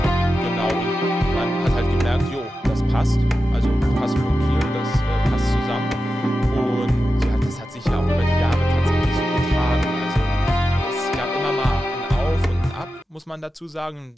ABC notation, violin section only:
X:1
M:4/4
L:1/16
Q:"Swing 16ths" 1/4=92
K:Fdor
V:1 name="Violin section"
[Ff]2 [G,G]8- [G,G]2 z4 | z16 | z16 | z [Dd] [Ee]2 [Cc]2 [Ee]6- [Ee] z3 |
[Ff]2 [G,G]8- [G,G]2 z4 |]